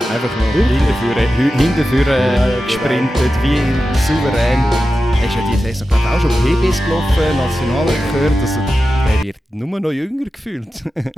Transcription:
Already playing: G3 D#4 G4 C5 D#5 G5 D#6
0.01 D#3, snare, open hi-hat, tambourine
0.40 G3, kick, open hi-hat
0.59 C2
0.79 G1 G2 B4 D5 D6, kick, open hi-hat
1.18 B1 B3, open hi-hat
1.58 G1 G4, snare, open hi-hat, tambourine
1.97 D4, kick, open hi-hat
2.18 G2
2.36 G3, kick, open hi-hat
2.76 B3, open hi-hat
3.15 D2 G3, snare, open hi-hat, tambourine
3.35 B1
3.54 A1 B3, snare
3.74 G1, floor tom
3.94 G1 G2, kick, crash
4.14 snare, tambourine
4.33 A#1 A#2, open hi-hat, tambourine
4.54 tambourine
4.72 snare, open hi-hat, tambourine
5.13 G1 G2, kick, open hi-hat, tambourine
5.52 G1 G2, kick, open hi-hat, tambourine
5.72 tambourine
5.90 A#1 A#2, kick, open hi-hat, tambourine
6.11 tambourine
6.30 snare, open hi-hat, tambourine
6.52 tambourine
6.70 G1 G2, open hi-hat, tambourine
6.90 tambourine
7.08 F1 F2, kick, open hi-hat
7.29 snare, tambourine
7.48 open hi-hat, tambourine
7.69 tambourine
7.87 G1 G2, snare, open hi-hat, tambourine
8.27 kick, open hi-hat, tambourine
8.67 C2 C3, kick, open hi-hat, tambourine
8.88 tambourine
9.06 D2 D3, kick, open hi-hat, tambourine

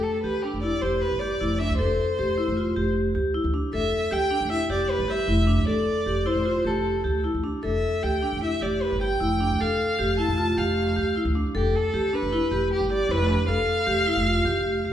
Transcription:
Already playing: A4
0.03 A4
0.23 D2 G4 B4
0.42 D4 G4
0.54 F1
0.62 E4 D5
0.82 F1 G4 C5
1.01 B4
1.12 G1
1.19 G4 D5
1.41 F1 E4
1.59 D4 E5
1.70 D2
1.78 F1 A4 C5
2.19 F1 G4
2.38 E4
2.48 F1
2.57 F4
2.76 F1 G4
3.15 D2 G4
3.35 E4
3.44 D2
3.54 D4
3.73 F1 A4 E5
4.11 D2 G4 G5
4.31 D4
4.41 F1
4.50 E4 E5
4.70 F1 G4 D5
4.91 B4
4.99 G1
5.08 G4 E5
5.28 F1 E4
5.47 D4
5.57 D2
5.67 F1 A4 D5
6.06 F1 G4
6.26 E4 C5
6.35 F1
6.45 F4
6.65 F1 G4 A4
7.04 D2 G4
7.24 E4
7.34 D2
7.44 D4
7.63 F1 A4 E5
8.03 D2 G4 G5
8.23 D4
8.33 F1
8.41 E4 E5
8.61 F1 G4 D5
8.82 B4
8.91 G1
9.01 G4 G5
9.20 F1 E4
9.40 D4
9.51 D2
9.60 F1 A4 F5
9.99 F1 G4
10.18 E4 A5
10.28 F1
10.38 F4
10.57 F1 G4 F5
10.96 D2 G4
11.16 E4
11.25 D2
11.35 D4
11.55 F1 G4 A4
11.76 A4
11.94 D2 G4
12.13 D4 B4
12.23 F1
12.33 E4
12.51 F1 G4
12.73 G4
12.81 G1
12.90 G4 D5
13.09 F1 E4 B4
13.29 D4
13.48 F1 A4 F5
13.87 F1 G4
14.06 E4
14.16 F1
14.26 F4
14.45 F1 G4
14.85 G4

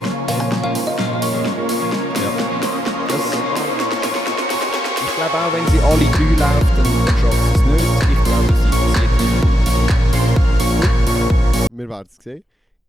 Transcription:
Already playing: C#3 A#3 F4 C#5, riser
0.05 F3 A#3 C#4 A#4 C#5 C#6, snare
0.28 A#2 F3 A#3 C#4 F4 A#4 C#5 F5 C#6, open hi-hat
0.40 G#5
0.52 F3 A#3 C#4 A#4 C#5 G#5 C#6, snare
0.63 A#2 F3 A#3 C#4 F4 F5
0.75 F3 A#3 C#4 A#4 C5 C6, open hi-hat
0.87 D#5
0.98 A#2 F3 A#3 C#4 F4 A#4 F5 F6, snare
1.22 F3 A#3 C#4 A#4 C#5 C#6, open hi-hat
1.33 A#2 F3 A#3 C#4 G#4
1.45 F3 A#3 C#4 A#4 C#5 C#6, snare
1.69 F3 A#3 C#4 A#4 C#5 C#6, open hi-hat
1.80 A#2 F3 A#3 C#4 F4
1.92 F3 A#3 C#4 A#4 C#5 D#5 C#6, snare
2.15 A#2 F3 A#3 C#4 F4 A#4 C#5 C#6, snare, open hi-hat
2.39 F3 A#3 C#4 A#4 C#5 C#6, snare
2.50 A#2 F3 A#3 C#4 F4
2.63 F3 A#3 C#4 A#4 C5 C6, snare, open hi-hat
2.86 F3 A#3 C#4 A#4 C#5 C#6, snare
3.09 A#2 F3 A#3 C#4 F4 A#4 C#5 C#6, snare, open hi-hat
3.33 F3 A#3 C#4 A#4 C#5 C#6, snare
3.44 A#2 F3 A#3 C#4 F4
3.56 F3 A#3 C#4 A#4 C5 C6, snare, open hi-hat
3.80 F3 A#3 C#4 A#4 C#5 C#6, snare
3.92 snare
4.03 A#2 F3 A#3 C#4 F4 A#4 C#5 C#6, snare, open hi-hat
4.15 snare
4.27 F3 A#3 C#4 A#4 C#5 C#6, snare
4.38 snare
4.50 A#2 F3 A#3 C#4 F4 A#4 C#5 C#6, snare, open hi-hat
4.62 snare
4.73 A#2 F3 A#3 C#4 F4 A#4 C#5 C#6, snare
4.85 snare
4.96 A#2 F3 A#3 C#4 F4 A#4 C#5 C#6, snare, open hi-hat
5.09 snare
5.67 A#1 C#3 F3 A#3 C#4 F4 A#4 C#5 C#6, kick, crash
5.91 A#1 F3 A#3 C#4 A#4 C#5 C#6, open hi-hat
6.14 A#1 C#6, kick, clap
6.38 A#1 F3 A#3 C#4 A#4 C5 C6, open hi-hat
6.61 F3 A#3 C#4 A#4 F5 F6, kick
6.85 A#1 F3 A#3 C#4 A#4 C#5 C#6, open hi-hat
7.08 A#1 F3 A#3 C#4 A#4 C#5 C#6, kick, clap
7.32 A#1 F3 A#3 C#4 A#4 C#5 C#6, open hi-hat
7.55 A#1 F3 A#3 C#4 A#4 C#5 C#6, kick
7.78 A#1 F3 A#3 C#4 A#4 C#5 C#6, open hi-hat
8.02 A#1 F3 A#3 C#4 C#5 C#6, kick, clap
8.25 A#1 F3 A#3 C#4 A#4 C5 C6, open hi-hat
8.49 F3 A#3 F5 F6, kick
8.72 A#1 F3 A#3 C#4 A#4 C#5 C#6, open hi-hat
8.95 F3 A#3 C#4 C#5 C#6, kick, clap
9.19 A#1 F3 A#3 C#4 A#4 C#5 C#6, open hi-hat
9.43 F3 A#3 C#4 A#4 C#5 C#6, kick
9.66 A#1 F3 A#3 C#4 A#4 C#5 C#6, open hi-hat
9.89 C#4 A#4 C#5 C#6, kick, clap
10.13 A#1 F3 A#3 C#4 A#4 C5 C6, open hi-hat
10.36 A#1 F3 A#3 C#4 A#4 F5 F6, kick
10.60 A#1 F3 A#3 C#4 A#4 C#5 C#6, open hi-hat
10.83 A#1 C#6, kick, clap
11.07 A#1 F3 A#3 C#4 A#4 C#5 C#6, open hi-hat
11.30 A#1 F3 A#3 A#4 C#6, kick
11.53 A#1 F3 A#3 C#4 A#4 C#5 C#6, open hi-hat

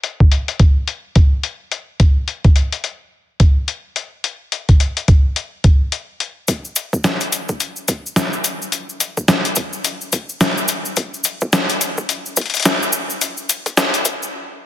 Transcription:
0.04 closed hi-hat
0.20 kick
0.32 closed hi-hat
0.48 closed hi-hat
0.59 kick, closed hi-hat
0.88 closed hi-hat
1.15 kick, closed hi-hat
1.43 closed hi-hat
1.72 closed hi-hat
2.00 kick, closed hi-hat
2.28 closed hi-hat
2.44 kick, closed hi-hat
2.56 closed hi-hat
2.72 closed hi-hat
2.84 closed hi-hat
3.40 kick, closed hi-hat
3.68 closed hi-hat
3.96 closed hi-hat
4.24 closed hi-hat
4.52 closed hi-hat
4.69 kick, closed hi-hat
4.80 closed hi-hat
4.97 closed hi-hat
5.08 kick, closed hi-hat
5.36 closed hi-hat
5.64 kick, closed hi-hat
5.92 closed hi-hat
6.20 closed hi-hat
6.48 kick, closed hi-hat, cabasa
6.65 cabasa
6.76 closed hi-hat, cabasa
6.93 kick, cabasa
7.04 snare, closed hi-hat, cabasa
7.20 closed hi-hat, cabasa
7.32 closed hi-hat, cabasa
7.49 kick, cabasa
7.60 closed hi-hat, cabasa
7.76 cabasa
7.88 kick, closed hi-hat, cabasa
8.06 cabasa
8.16 snare, closed hi-hat, cabasa
8.33 cabasa
8.44 closed hi-hat, cabasa
8.62 cabasa
8.72 closed hi-hat, cabasa
8.89 cabasa
9.00 closed hi-hat, cabasa
9.17 kick, cabasa
9.28 snare, closed hi-hat, cabasa
9.45 closed hi-hat, cabasa
9.56 kick, closed hi-hat, cabasa
9.73 cabasa
9.84 closed hi-hat, cabasa
10.01 cabasa
10.12 kick, closed hi-hat, cabasa
10.29 cabasa
10.41 snare, closed hi-hat, cabasa
10.58 cabasa
10.68 closed hi-hat, cabasa
10.85 cabasa
10.96 kick, closed hi-hat, cabasa
11.14 cabasa
11.24 closed hi-hat, cabasa
11.41 kick, cabasa
11.53 snare, closed hi-hat, cabasa
11.69 closed hi-hat, cabasa
11.81 closed hi-hat, cabasa
11.98 kick, cabasa
12.09 closed hi-hat, cabasa
12.26 cabasa
12.37 kick, closed hi-hat, cabasa
12.41 closed hi-hat
12.46 closed hi-hat
12.50 closed hi-hat
12.54 closed hi-hat, cabasa
12.57 closed hi-hat
12.60 closed hi-hat
12.62 snare, closed hi-hat, cabasa
12.65 closed hi-hat
12.83 cabasa
12.93 cabasa
13.10 cabasa
13.21 closed hi-hat, cabasa
13.37 cabasa
13.49 closed hi-hat, cabasa
13.66 kick, closed hi-hat, cabasa
13.77 snare, closed hi-hat, cabasa
13.94 closed hi-hat, cabasa
14.05 kick, closed hi-hat, cabasa
14.23 cabasa

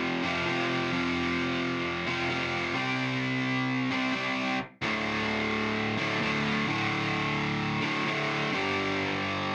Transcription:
Already playing: F2 C3 F3
0.23 F2 C3 F3
0.46 F2 C3 F3
0.91 F2 C3 F3
2.07 F2 C3 F3
2.29 F2 C3 F3
2.74 C3 G3 C4
3.90 C3 G3 C4
4.13 C3 G3 C4
4.82 D2 A2 D3
5.97 D2 A2 D3
6.20 D2 A2 D3
6.66 D2 A2 D3
7.82 D2 A2 D3
8.05 D2 A2 D3
8.51 G2 D3 G3

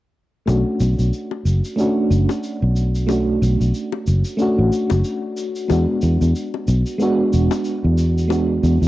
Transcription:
0.46 B1 A3 C#4 D4, high bongo, cabasa
0.50 F#4
0.80 B1, cabasa
0.99 B1, cabasa
1.13 cabasa
1.31 high bongo
1.45 F#1, cabasa
1.65 cabasa
1.76 A3 C#4 D4, cabasa
1.80 F#4
2.10 F#1, cabasa
2.29 high bongo, cabasa
2.44 cabasa
2.62 B1
2.76 cabasa
2.95 cabasa
3.07 A3 C#4 D4, high bongo, cabasa
3.11 F#4
3.42 B1, cabasa
3.60 B1, cabasa
3.74 cabasa
3.92 high bongo
4.07 F#1, cabasa
4.25 cabasa
4.37 A3 C#4 D4, cabasa
4.42 F#4
4.58 A1
4.73 cabasa
4.90 F#1, high bongo, cabasa
5.04 cabasa
5.37 cabasa
5.56 cabasa
5.68 E2 G#3 B3 D4, high bongo, cabasa
5.72 F#4
6.02 E2, cabasa
6.21 E2, cabasa
6.35 cabasa
6.54 high bongo
6.68 B1, cabasa
6.86 cabasa
6.98 G#3 B3 D4, cabasa
7.03 F#4
7.33 E1, cabasa
7.51 high bongo, cabasa
7.65 cabasa
7.84 E2
7.98 cabasa
8.18 cabasa
8.28 G#3 B3 D4, high bongo
8.32 F#4, cabasa
8.63 E2, cabasa
8.82 E2, cabasa

